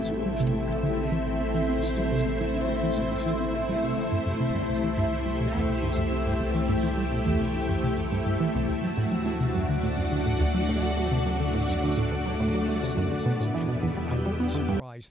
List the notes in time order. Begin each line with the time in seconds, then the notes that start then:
Already playing: A1 A3 C4 E4 G4 C5 E5 G5
0.11 E4
0.26 G3
0.40 C3
0.54 A3
0.69 E3
0.83 D3
0.97 A3
1.11 E3
1.26 A2
1.40 C4
1.54 E3
1.69 C4
1.83 E4
1.97 G3
2.12 C3
2.26 A3
2.40 E3
2.54 D3
2.69 A3
2.83 E3
2.97 A2
3.12 C4
3.26 E3
3.40 C4
3.55 E4
3.69 G3
3.83 C3
3.97 A3
4.11 C2 G2
4.26 F#2
4.40 C3
4.51 G2 G4
4.69 C2
4.83 E3
4.98 G2
5.12 E3
5.26 G3
5.40 B2
5.55 E2
5.69 C3
5.83 G2
5.97 F#2
6.12 C3
6.26 G2
6.40 C2
6.54 E3
6.69 G2
6.83 E3
6.97 G3
7.12 B2
7.26 E2
7.40 C3
7.55 G2
7.69 F#2
7.83 C3
7.98 F#2
8.12 G2
8.26 G2
8.40 E3
8.55 C2
8.69 D2
8.80 F#3 F#4
8.91 D4
8.97 A2
9.12 F#3
9.26 A3
9.35 F#5
9.40 C3
9.53 F#2 D5
9.69 D3
9.83 A2
9.97 F#2
10.12 D3
10.26 A2
10.40 D2
10.55 F#3
10.69 A2
10.83 F#3
10.97 A3
11.12 C3
11.26 F#2
11.40 D3
11.54 A2
11.69 F#2
11.83 D3
11.97 A2
12.12 D2
12.26 F#3
12.40 A2
12.54 F#3
12.69 A3
12.83 C3
12.97 F#2
13.11 D3
13.26 E2 B2 B3
13.40 A2 E4
13.54 E3
13.62 E5
13.69 B2
13.75 G4
13.83 E2
13.97 G3
14.04 G5
14.11 B2
14.26 G3
14.40 B3
14.54 D3
14.69 G2